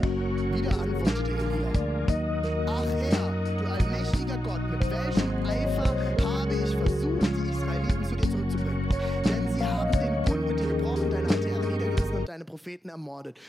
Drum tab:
CC |x-----|------|------|------|
HH |-xxxxx|xxxxxx|xxxxxx|xxxxxx|
SD |---o--|-o-o--|---o--|---o--|
BD |o-o--o|o----o|o-o--o|o-o--o|

CC |------|------|
HH |xxxxxx|xxxxxx|
SD |---o--|-o-o--|
BD |o-o--o|o----o|